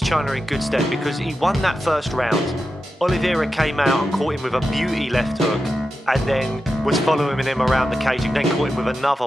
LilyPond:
<<
  \new Staff \with { instrumentName = "Picked electric bass" } { \clef bass \time 6/8 \key d \mixolydian \tempo 4. = 78 a,,4 d,8. d16 d16 c,16 r16 d,16 | g,,4 g,,8 r16 e,,16 g,,8 r8 | d,4 g,,8. g,16 g,16 e,,16 r16 a,,16 | d,4 d,8 r16 c,16 d,8 r8 |
a,,4 d,8. d16 d16 c,16 r16 d,16 | d,4 d,8 r16 c,16 d,8 r8 | }
  \new DrumStaff \with { instrumentName = "Drums" } \drummode { \time 6/8 <hh bd>8 hh8 <hh bd>8 <hh sn>8 hh8 hh8 | <hh bd>8 hh8 <hh bd>8 <hh sn>8 hh8 hh8 | <hh bd>8 hh8 <hh bd>8 <hh sn>8 hh8 hh8 | <hh bd>8 hh8 <hh bd>8 <hh sn>8 hh8 hh8 |
<hh bd>8 hh8 <hh bd>8 <hh sn>8 hh8 hh8 | <hh bd>8 hh8 <hh bd>8 <hh sn>8 hh8 hh8 | }
>>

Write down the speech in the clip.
Chandler in good stead because he won that first round. Oliveira came out and caught him with a beauty left hook and then was following him around the cage and then caught him with another